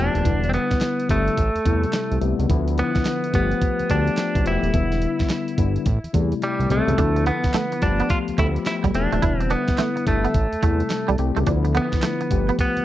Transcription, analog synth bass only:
0.15 D#1
0.25 E1
1.09 G1
1.38 A1
1.56 E2
1.66 E2
2.12 C2
2.22 C2
2.39 C#2
2.50 D2
3.34 G1
3.79 D2
3.90 D2
4.35 B1
4.45 E1
4.63 D#1
4.74 E1
5.58 G1
5.86 A1
6.04 E2
6.14 E2
6.60 C2
6.70 C2
6.88 C#2
6.98 D2
7.82 G1
8.28 D2
8.38 D2
8.84 B1
8.95 E1
9.12 D#1
9.22 E1
10.07 G1
10.34 A1
10.53 E2
10.63 E2
11.09 C2
11.19 C2
11.37 C#2
11.47 D2
12.31 G1
12.77 D2

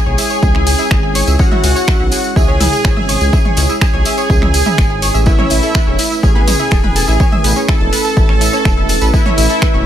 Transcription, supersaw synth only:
Already playing: G#4
1.40 F#4
2.36 G#4
3.81 G#4
5.26 E4
6.23 G#4
7.68 A4
9.14 E4

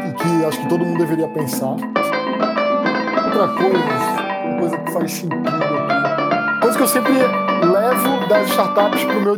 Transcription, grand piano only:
Already playing: G2
0.21 A2
0.51 A3 B3 C4
0.65 A3 B3 C4
1.09 A2
1.38 A3 B3 C4
1.52 A3 B3 C4
1.97 A1 A2
2.26 G3 A3 C4
2.70 G3 A3 C4
2.83 A1 A2
3.13 G3 A3 C4
3.56 G3 A3 C4
3.70 E1 E2
3.98 E3 G3 B3
4.43 E3 G3 B3
4.58 E1 E2
4.87 E3 G3 B3
5.30 E3 G3 B3
5.44 D1 D2
5.74 F3 A3 D4
6.17 F3 A3 D4
6.31 D1 D2
6.61 F3 A3 D4
7.05 F3 A3 D4
7.20 G1 G2
7.50 G3 B3 D4
7.93 G3 B3 D4
8.06 G1 G2
8.35 G3 B3 D4
8.79 G3 B3 D4
8.94 C2 C3

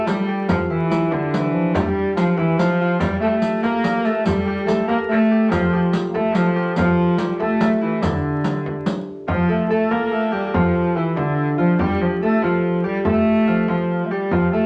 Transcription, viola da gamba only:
0.08 G3
0.49 F3
0.72 E3
1.12 D3
1.33 E3
1.73 G3
1.81 A3
1.88 G3
2.16 F3
2.37 E3
2.58 F3
3.00 G3
3.20 A3
3.27 G3
3.34 A3
3.63 A#3
4.05 A3
4.25 G3
4.89 A#3
5.11 A3
5.52 F3
6.14 A3
6.35 F3
6.78 F3
7.40 A3
7.83 E3
8.03 D3
9.28 F3
9.70 A3
9.91 A#3
10.54 F3
10.96 E3
11.17 D3
11.59 F3
11.79 G3
12.02 F3
12.22 A3
12.43 F3
12.85 G3
13.05 A3
13.69 F3
14.11 G3
14.32 F3
14.52 A3

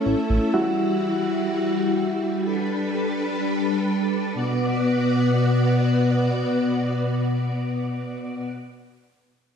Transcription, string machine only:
Already playing: A3 C#4 E4
0.54 E3 G3 F#4
2.44 G3 D4 A4 B4
4.35 B2 B3 F#4 D5

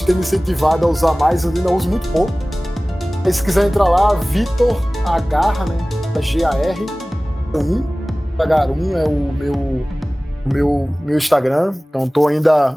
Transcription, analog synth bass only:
0.10 D2
0.22 D2
0.47 D2
0.59 D2
0.71 D2
0.95 D2
1.07 D2
1.19 D2
1.43 D2
1.55 D2
1.68 D2
1.92 D1
2.04 D1
2.16 D1
2.40 D1
2.52 D1
2.65 D1
2.89 F2
3.01 F2
3.13 F2
3.37 A1
3.49 A1
3.61 A1
3.85 A1
3.97 A1
4.10 A1
4.34 A1
4.46 A1
4.58 A1
4.82 A1
4.94 A1
5.06 A1
5.31 A1
5.43 A1
5.55 A1
5.79 A2
5.91 A2
6.03 A2
6.28 A1
6.39 G1
6.52 A1
7.24 D2
7.36 D2
7.48 D2
7.73 D2
7.84 D2
7.97 D2
8.21 D2
8.33 D2
8.45 D2
8.69 D2
8.81 D2
8.94 D2
9.18 D2
9.30 D2
9.42 D2
9.66 D1
9.78 D1
9.90 D1
10.15 D1
10.26 D1
10.39 D1
10.63 F2
10.75 F2
10.87 F2

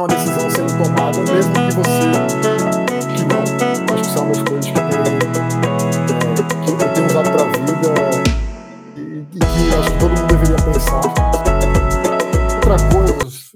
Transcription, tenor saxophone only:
0.10 B3
0.56 C#4
0.98 B3
1.27 C#4
1.56 B3
1.85 B3
2.43 A3
2.89 B3
3.31 A3
3.60 B3
3.90 A3

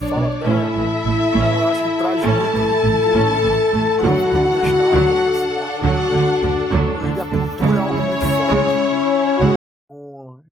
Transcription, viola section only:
Already playing: D4
0.17 F#3
0.46 C#4 E4
0.76 E3
1.06 A3
1.35 C#4
2.24 C#4
2.54 E3
2.85 A3
3.14 C#4
3.43 E3
3.73 A3
4.03 F#3
4.33 D3
4.63 D3
4.93 F#3 D4
5.83 F#3
6.13 D3
6.43 D3
6.72 F#3
7.02 D3
7.32 D3
7.61 G#3 E4
7.91 C#3
8.21 E3
8.51 G#3
9.42 G#3

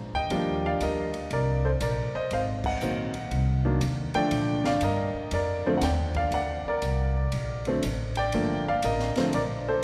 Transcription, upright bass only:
0.13 D2
0.30 D#2
0.81 D2
1.31 C2
1.81 A#1
2.14 muted upright bass stroke
2.31 G#1
2.81 A#1
3.31 C2
3.81 D#2
4.15 muted upright bass stroke
4.32 A#2
4.82 G2
5.14 muted upright bass stroke
5.32 F2
5.82 D#2
6.31 D2
6.65 muted upright bass stroke
6.82 C2
7.33 A#1
7.84 A1
8.34 G1
8.84 A1
9.16 muted upright bass stroke
9.33 A#1

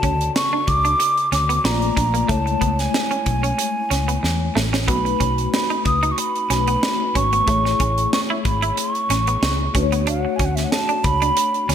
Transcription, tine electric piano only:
Already playing: C#3 F#4 A4 D5
1.64 A3 A#3 F4 D5
2.28 G#3 A3 E4 C#5
4.87 A3 C#4 F#4 B4
4.95 D#4
6.50 A3 D#4 F#4 B4
7.46 A3 E4 G#4 C#5
9.74 A3 D4 F#4 B4
9.83 C#5

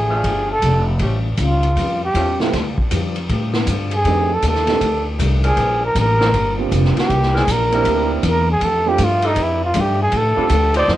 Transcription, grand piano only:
2.41 A3 C4 E4 F4 G4
4.06 A3 C4 D4 D#4 G4
4.68 A3 C4 D4 D#4 G4
6.58 A#3 C4 D4 F4 G4
7.72 A#3 C4 D4 E4 G4
8.86 A3 C4 D4 F4 G4
10.36 A3 C4 D4 F4 G4

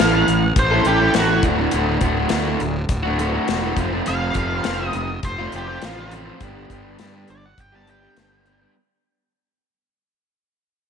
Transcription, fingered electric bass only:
0.00 A1
0.28 A1
0.56 A1
0.86 A1
1.15 A1
1.43 D1
1.73 D1
2.01 D1
2.32 D2
2.61 D1
2.90 D1
3.49 E1
3.77 F1
4.08 F1
4.35 F1
4.66 F1
4.95 F1
5.23 F1
5.53 F1
5.83 A1
6.41 G1
6.70 G1
7.00 G2
7.30 G1
7.58 G1
8.17 G1

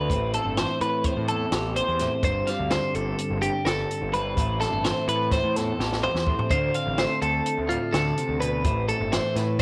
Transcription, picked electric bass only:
Already playing: D2
0.10 A1
0.45 G1
0.81 A2
1.17 A2
1.52 A1
1.88 E2
2.23 G1
2.59 D2
2.95 G1
3.30 G1
3.66 G1
4.02 G1
4.37 A1
4.72 G1
5.08 A2
5.44 A2
5.79 A1
6.15 E2
6.50 D2
6.87 A1
7.22 D2
7.58 D2
7.93 D2
8.29 D2
8.64 A1
9.00 G1
9.36 A2

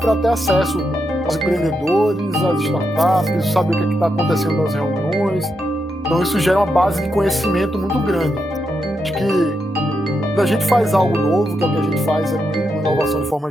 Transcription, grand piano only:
0.01 C5
0.47 G5
0.94 D5
1.09 C5
1.26 D5
1.57 D#5
1.72 G5
1.88 C5
2.35 G5
2.50 G4
2.80 D5
2.96 C5
3.12 D5
3.42 D#5
3.57 G5
3.73 C5
4.18 G5
4.34 G4
4.66 D5
4.82 C5
4.96 D5
5.28 D#5
5.43 G5
5.59 C5
6.05 G5
6.21 G4
6.52 D5
6.68 C5
6.82 D5
7.14 D#5
7.28 G5
7.44 C5
7.90 G5
8.06 G4
8.37 D5
8.52 C5
8.68 D5
8.99 D#5
9.15 G5
9.30 C5
9.76 G5
9.92 G4
10.23 D5
10.38 C5
10.54 D5
10.85 D#5
10.99 G5
11.16 C5
11.62 G5
11.78 G4
12.08 D5
12.24 C5
12.39 D5
12.70 D#5
12.85 G5
13.00 C5

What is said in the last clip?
para ter acesso aos empreendedores, às startups, saber o que é está acontecendo nas reuniões. Então isso gera uma base de conhecimento muito grande. Acho que quando a gente faz algo novo, que é o que a gente faz aqui com inovação de forma